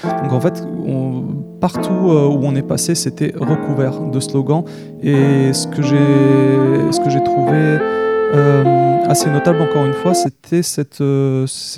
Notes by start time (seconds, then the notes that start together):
0.03 F3 A3 E4
0.09 G4
1.74 B2 F3
1.79 A3 D#4
3.42 A#2
3.47 D#3 G#3
3.53 C#4
5.14 C3 E3
5.21 A#3 D4
5.82 D4
6.66 E4
6.89 F1
6.94 F4
7.47 A3 C4
7.52 G4
7.80 A4
8.37 A4
8.60 C2
8.65 F4
9.20 A3 C4 G4
9.52 A4
10.10 F4